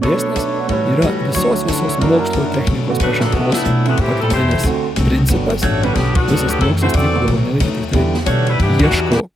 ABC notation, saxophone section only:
X:1
M:4/4
L:1/8
Q:"Swing" 1/4=182
K:Bm
V:1 name="Saxophone section"
z8 | z8 | z2 [A,DFB] [F,B,DA] [D,A,B,F] [A,B,DE]2 [D,A,B,F] | [E,A,=CG] [G,CEA] [A,EG=c]2 z4 |
z2 [A,DFc] [G,DFB] [D,F,B,G] [D,G,B,F]2 [D,F,B,G] | [F,=CEA] [A,EF=c] [CFAd]2 z4 | z2 [A,DFc] [G,DEB] [E,B,DG] [E,B,DF]2 [E,B,DG] |]